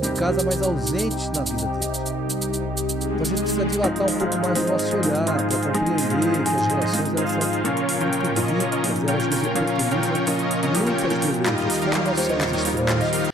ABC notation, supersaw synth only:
X:1
M:4/4
L:1/16
Q:1/4=126
K:Ab
V:1 name="Supersaw synth"
z16 | z16 | [EFAce]3 [EFAcf]3 [EFAce]3 [EFAce]2 z [EFAcf]2 [EFAcf]2 | [EFAce]3 [EFAcf]3 [EFAce]3 [EFAce]2 z [EFAcf]2 [EFAcf]2 |
[DFBdf]3 [DFBdg]3 [DFBde]3 [DFBde]2 z [DFBdg]2 [DFBdg]2 | [DFBdf]3 [DFBdg]3 [DFBde]3 [DFBde]2 [DFBdg]2 [DFBdg]2 z | [EFGBe]3 [EFGBf]3 [EFGBd]3 [EFGBd]2 z [EFGBf]2 [EFGBf]2 |]